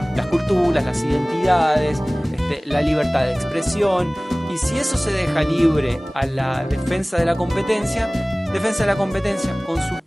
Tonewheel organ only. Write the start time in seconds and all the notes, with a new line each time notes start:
Already playing: G3 B3 D4 D#4 A4
0.47 G3 A3 B3 D#4 G4
1.10 G3 B3 D4 D#4 G4
1.75 G3 B3 D4 D#4 G4
3.35 G3 B3 D4 E4 F#4
3.52 G3 B3 D4 E4 F#4
4.16 G3 B3 D4 E4 F#4
4.62 F3 C4 D4 E4 A4
5.25 F3 C4 D4 E4 A4
6.38 F3 C4 D4 E4 C5
7.18 F#3 B3 C#4 D4 A4
8.47 F#3 B3 C#4 D4 B4
8.64 F#3 A3 B3 D4 B4
9.29 F#3 B3 C#4 D4 B4
9.76 F#3 B3 C#4 D4 A4
9.93 F#3 B3 C#4 D4 G#4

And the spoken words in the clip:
las culturas, las identidades, este, la libertad de expresión, y si eso se deja libre a la defensa de la competencia, defensa de la competencia con sus